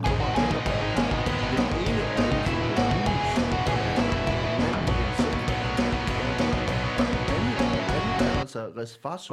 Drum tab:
CC |x-x-x-x-|x-x-x-x-|x-x-x-x-|x-x-x---|
SD |--o---o-|--o---o-|--o---o-|--o---o-|
FT |--------|--------|--------|-------o|
BD |o--oo--o|o--oo--o|o--oo--o|o--oo---|

CC |x-x-x-x-|x-x-x-x-|x-x-x-x-|
SD |--o---o-|--o---o-|--o---o-|
FT |--------|--------|--------|
BD |o--oo--o|o--oo--o|o--oo--o|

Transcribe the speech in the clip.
kommer og henter børnene. Den ene er en, som hedder Mumus, som er en, en, en mand med en sæk, som han kan putte børnene i. Og den anden, anden er altså Resfasu.